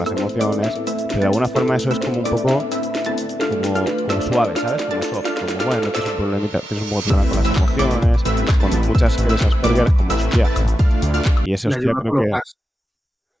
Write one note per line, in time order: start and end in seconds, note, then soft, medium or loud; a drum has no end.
0.00 3.37 A3 medium
0.00 1.54 E4 medium
0.00 0.18 A4 loud
0.00 3.37 B4 medium
0.00 riser medium
0.06 0.38 A3 medium
0.06 0.23 B3 medium
0.06 0.23 C4 medium
0.06 0.38 C4 medium
0.06 0.38 E4 medium
0.06 0.23 E4 medium
0.06 0.24 A4 medium
0.06 0.38 B4 medium
0.06 0.38 E5 loud
0.06 0.38 E6 loud
0.06 closed hi-hat soft
0.06 shaker soft
0.16 0.41 C5 loud
0.16 snare soft
0.16 closed hi-hat medium
0.16 shaker soft
0.29 closed hi-hat soft
0.39 0.58 A3 medium
0.39 0.72 B3 medium
0.39 0.73 C4 medium
0.39 0.58 C4 medium
0.39 0.58 E4 medium
0.39 0.73 E4 medium
0.39 0.73 A4 medium
0.39 0.58 B4 medium
0.39 0.62 D5 loud
0.39 0.58 D5 loud
0.39 0.58 D6 loud
0.39 open hi-hat loud
0.39 shaker medium
0.52 closed hi-hat soft
0.52 shaker soft
0.62 1.58 E5 loud
0.62 snare soft
0.62 closed hi-hat medium
0.62 shaker soft
0.75 0.92 B3 medium
0.75 0.92 C4 medium
0.75 0.93 E4 medium
0.75 0.93 A4 medium
0.75 closed hi-hat soft
0.87 1.19 A3 medium
0.87 1.19 C4 medium
0.87 1.19 E4 medium
0.87 1.19 B4 medium
0.87 1.19 E5 loud
0.87 1.19 E6 loud
0.87 open hi-hat loud
0.87 shaker medium
0.99 closed hi-hat soft
0.99 shaker soft
1.10 snare medium
1.10 closed hi-hat medium
1.10 shaker soft
1.21 1.39 A3 medium
1.21 1.53 B3 medium
1.21 1.53 C4 medium
1.21 1.39 C4 medium
1.21 1.39 E4 medium
1.21 1.54 E4 medium
1.21 1.54 A4 medium
1.21 1.39 B4 medium
1.21 1.39 A5 medium
1.21 1.39 A6 medium
1.21 closed hi-hat soft
1.33 open hi-hat loud
1.33 shaker medium
1.45 closed hi-hat soft
1.45 shaker soft
1.55 1.88 A3 medium
1.55 1.88 C4 medium
1.55 6.14 D4 medium
1.55 1.88 E4 medium
1.55 1.98 A4 loud
1.55 1.88 A4 medium
1.55 1.88 B4 medium
1.55 1.88 E5 medium
1.55 1.88 E6 medium
1.55 snare medium
1.55 closed hi-hat medium
1.55 shaker soft
1.68 closed hi-hat soft
1.79 open hi-hat loud
1.79 shaker medium
1.90 2.23 A3 medium
1.90 2.08 B3 medium
1.90 2.08 C4 medium
1.90 2.23 C4 medium
1.90 2.23 E4 medium
1.90 2.08 E4 medium
1.90 2.08 A4 medium
1.90 2.23 B4 medium
1.90 2.23 E5 loud
1.90 2.23 E6 loud
1.90 closed hi-hat soft
1.90 shaker soft
2.01 2.25 C5 loud
2.01 snare medium
2.01 closed hi-hat medium
2.01 shaker soft
2.14 closed hi-hat soft
2.24 2.43 A3 loud
2.24 2.57 B3 medium
2.24 2.57 C4 medium
2.24 2.43 C4 medium
2.24 2.43 E4 medium
2.24 2.57 E4 medium
2.24 2.58 A4 loud
2.24 2.43 B4 medium
2.24 2.49 D5 medium
2.24 2.43 D5 loud
2.24 2.43 D6 loud
2.24 open hi-hat loud
2.24 shaker medium
2.37 closed hi-hat soft
2.37 shaker soft
2.47 3.43 E5 loud
2.47 snare medium
2.47 closed hi-hat medium
2.47 shaker soft
2.59 2.77 B3 medium
2.59 2.77 C4 medium
2.59 2.77 E4 medium
2.59 2.77 A4 medium
2.59 closed hi-hat soft
2.72 3.04 A3 medium
2.72 3.04 C4 medium
2.72 3.03 E4 medium
2.72 3.04 B4 medium
2.72 3.03 E5 loud
2.72 3.03 E6 loud
2.72 open hi-hat loud
2.72 shaker medium
2.83 closed hi-hat soft
2.83 shaker soft
2.95 snare medium
2.95 open hi-hat medium
2.95 shaker soft
3.06 3.24 A3 medium
3.06 3.38 B3 medium
3.06 3.38 C4 medium
3.06 3.24 C4 medium
3.06 3.24 E4 medium
3.06 3.38 E4 medium
3.06 3.38 A4 medium
3.06 3.24 B4 medium
3.06 3.24 A5 medium
3.06 3.24 A6 medium
3.06 closed hi-hat soft
3.18 open hi-hat loud
3.18 shaker medium
3.29 closed hi-hat soft
3.29 shaker soft
3.40 3.72 A3 medium
3.40 3.73 A3 medium
3.40 6.15 A3 medium
3.40 3.73 D4 medium
3.40 3.73 F4 medium
3.40 6.15 F4 medium
3.40 3.73 F4 medium
3.40 3.88 A4 loud
3.40 3.73 A4 medium
3.40 3.73 D5 medium
3.40 6.15 D5 medium
3.40 3.73 F5 loud
3.40 3.73 F6 medium
3.40 snare medium
3.40 closed hi-hat medium
3.40 shaker soft
3.52 closed hi-hat soft
3.64 snare medium
3.64 open hi-hat loud
3.64 shaker medium
3.75 3.92 A3 medium
3.75 4.07 A3 medium
3.75 3.92 D4 medium
3.75 4.07 D4 medium
3.75 4.07 F4 medium
3.75 3.93 F4 medium
3.75 3.93 A4 medium
3.75 4.07 D5 medium
3.75 4.07 F5 loud
3.75 4.07 F6 loud
3.75 closed hi-hat soft
3.75 shaker soft
3.86 4.10 B4 loud
3.86 snare medium
3.86 closed hi-hat medium
3.86 shaker soft
3.98 closed hi-hat soft
4.09 4.42 A3 medium
4.09 4.28 A3 loud
4.09 4.42 D4 medium
4.09 4.28 D4 medium
4.09 4.28 F4 medium
4.09 4.42 F4 medium
4.09 4.42 A4 loud
4.09 4.33 C5 medium
4.09 4.28 D5 medium
4.09 4.28 E5 loud
4.09 4.28 E6 loud
4.09 snare medium
4.09 open hi-hat loud
4.09 shaker medium
4.21 closed hi-hat soft
4.21 shaker soft
4.32 5.28 D5 loud
4.32 snare medium
4.32 closed hi-hat medium
4.32 shaker soft
4.44 4.61 A3 medium
4.44 4.62 D4 medium
4.44 4.62 F4 medium
4.44 4.62 A4 medium
4.44 closed hi-hat soft
4.56 4.88 A3 medium
4.56 4.88 D4 medium
4.56 4.88 F4 medium
4.56 4.88 D5 medium
4.56 4.88 F5 loud
4.56 4.88 F6 loud
4.56 snare medium
4.56 open hi-hat loud
4.56 shaker medium
4.68 closed hi-hat soft
4.68 shaker soft
4.79 snare medium
4.79 closed hi-hat medium
4.79 shaker soft
4.90 5.22 A3 medium
4.90 5.08 A3 medium
4.90 5.23 D4 medium
4.90 5.08 D4 medium
4.90 5.08 F4 medium
4.90 5.23 F4 medium
4.90 5.23 A4 medium
4.90 5.08 D5 medium
4.90 5.08 A5 medium
4.90 5.08 A6 medium
4.90 closed hi-hat soft
5.02 snare medium
5.02 open hi-hat loud
5.02 shaker medium
5.14 closed hi-hat soft
5.14 shaker soft
5.24 5.57 A3 medium
5.24 5.57 D4 medium
5.24 5.72 F4 medium
5.24 5.57 F4 medium
5.24 5.58 A4 loud
5.24 5.57 D5 medium
5.24 5.57 F5 loud
5.24 5.57 F6 medium
5.24 snare medium
5.24 closed hi-hat medium
5.24 shaker soft
5.37 snare medium
5.37 closed hi-hat soft
5.48 snare loud
5.48 open hi-hat loud
5.48 shaker medium
5.59 5.77 A3 medium
5.59 5.92 A3 medium
5.59 5.77 D4 medium
5.59 5.92 D4 medium
5.59 5.92 F4 medium
5.59 5.77 F4 medium
5.59 5.77 A4 loud
5.59 5.92 D5 medium
5.59 5.92 F5 loud
5.59 5.92 F6 loud
5.59 snare medium
5.59 closed hi-hat soft
5.59 shaker soft
5.70 5.95 A4 medium
5.70 snare medium
5.70 closed hi-hat medium
5.70 shaker soft
5.83 snare medium
5.83 closed hi-hat soft
5.94 6.26 A3 medium
5.94 6.12 A3 loud
5.94 6.26 D4 medium
5.94 6.12 D4 medium
5.94 6.12 F4 medium
5.94 6.27 F4 medium
5.94 6.27 A4 loud
5.94 6.18 C5 medium
5.94 6.12 D5 medium
5.94 6.12 E5 loud
5.94 6.12 E6 loud
5.94 snare loud
5.94 open hi-hat loud
5.94 shaker medium
6.06 snare medium
6.06 closed hi-hat soft
6.06 shaker soft
6.18 reverse cymbal medium
6.29 6.46 A3 medium
6.29 6.46 D4 medium
6.29 6.46 F4 medium
6.29 6.47 A4 medium
6.75 7.07 A3 medium
6.75 7.07 D4 medium
6.75 7.07 F4 medium
6.75 7.08 A4 medium
7.10 7.42 A3 medium
7.10 11.46 A3 medium
7.10 7.42 C4 medium
7.10 10.76 C4 medium
7.10 7.42 E4 medium
7.10 10.76 E4 medium
7.10 7.42 B4 medium
7.10 10.76 B4 medium
7.10 7.42 E5 loud
7.10 7.42 E6 medium
7.10 kick loud
7.10 closed hi-hat medium
7.10 crash loud
7.10 impact medium
7.10 shaker soft
7.22 closed hi-hat soft
7.33 7.51 A1 loud
7.33 open hi-hat loud
7.33 shaker medium
7.45 7.77 A3 medium
7.45 7.77 C4 medium
7.45 7.77 E4 medium
7.45 7.77 B4 medium
7.45 7.77 E5 loud
7.45 7.77 E6 loud
7.45 closed hi-hat soft
7.45 shaker soft
7.56 kick loud
7.56 clap loud
7.56 closed hi-hat medium
7.56 shaker soft
7.68 closed hi-hat soft
7.68 high woodblock medium
7.79 7.98 A1 medium
7.79 7.97 A3 loud
7.79 7.97 C4 medium
7.79 7.97 E4 medium
7.79 7.97 B4 medium
7.79 7.97 D5 loud
7.79 7.97 D6 loud
7.79 open hi-hat loud
7.79 shaker medium
7.91 closed hi-hat soft
7.91 shaker soft
8.02 kick loud
8.02 closed hi-hat medium
8.02 shaker soft
8.14 closed hi-hat soft
8.25 8.44 A1 medium
8.25 8.57 A3 medium
8.25 8.57 C4 medium
8.25 8.57 E4 medium
8.25 8.57 B4 medium
8.25 8.57 E5 loud
8.25 8.57 E6 loud
8.25 open hi-hat loud
8.25 shaker medium
8.37 closed hi-hat soft
8.37 shaker soft
8.48 kick loud
8.48 clap loud
8.48 closed hi-hat medium
8.48 high woodblock medium
8.48 shaker soft
8.60 8.78 A3 medium
8.60 8.78 C4 medium
8.60 8.78 E4 medium
8.60 8.78 B4 medium
8.60 8.78 A5 medium
8.60 8.78 A6 loud
8.60 closed hi-hat soft
8.72 8.90 A1 loud
8.72 open hi-hat loud
8.72 shaker medium
8.83 closed hi-hat soft
8.83 shaker soft
8.95 9.27 A3 medium
8.95 9.27 C4 medium
8.95 9.27 E4 medium
8.95 9.27 B4 medium
8.95 9.27 E5 medium
8.95 9.27 E6 medium
8.95 kick loud
8.95 closed hi-hat medium
8.95 shaker soft
9.06 closed hi-hat soft
9.18 9.36 A1 loud
9.18 open hi-hat loud
9.18 shaker medium
9.29 9.61 A3 medium
9.29 9.61 C4 medium
9.29 9.61 E4 medium
9.29 9.61 B4 medium
9.29 9.61 E5 loud
9.29 9.61 E6 loud
9.29 closed hi-hat soft
9.29 shaker soft
9.41 kick loud
9.41 clap loud
9.41 closed hi-hat medium
9.41 shaker soft
9.52 closed hi-hat soft
9.52 high woodblock medium
9.64 9.82 A1 medium
9.64 9.81 A3 loud
9.64 9.81 C4 medium
9.64 9.81 E4 medium
9.64 9.81 B4 medium
9.64 9.81 D5 loud
9.64 9.82 D6 loud
9.64 open hi-hat loud
9.64 shaker medium
9.75 closed hi-hat soft
9.75 shaker soft
9.87 kick loud
9.87 closed hi-hat medium
9.87 shaker soft
9.99 closed hi-hat soft
10.10 10.28 A1 medium
10.10 10.42 A3 medium
10.10 10.42 C4 medium
10.10 10.42 E4 medium
10.10 10.42 B4 medium
10.10 10.42 E5 loud
10.10 10.42 E6 loud
10.10 open hi-hat loud
10.10 shaker medium
10.22 closed hi-hat soft
10.22 shaker soft
10.33 kick loud
10.33 clap loud
10.33 open hi-hat medium
10.33 shaker soft
10.45 10.62 A3 medium
10.45 10.62 C4 medium
10.45 10.62 E4 medium
10.45 10.62 B4 medium
10.45 10.62 A5 medium
10.45 10.62 A6 loud
10.45 closed hi-hat soft
10.56 10.75 A1 loud
10.56 open hi-hat loud
10.56 high woodblock medium
10.56 shaker medium
10.68 closed hi-hat soft
10.68 shaker soft
10.79 11.11 A3 medium
10.79 11.11 D4 medium
10.79 11.46 D4 medium
10.79 11.11 F4 medium
10.79 11.46 F4 medium
10.79 11.11 D5 medium
10.79 11.46 D5 medium
10.79 11.11 F5 medium
10.79 11.11 F6 medium
10.79 kick loud
10.79 closed hi-hat medium
10.79 shaker soft
10.91 closed hi-hat soft
11.02 11.21 D2 loud
11.02 open hi-hat loud
11.02 shaker medium
11.14 11.46 A3 medium
11.14 11.46 D4 medium
11.14 11.46 F4 medium
11.14 11.46 D5 medium
11.14 11.46 F5 loud
11.14 11.46 F6 loud
11.14 closed hi-hat soft
11.14 shaker soft
11.25 kick loud
11.25 clap loud
11.25 closed hi-hat medium
11.25 shaker soft
11.37 closed hi-hat soft
11.37 high woodblock medium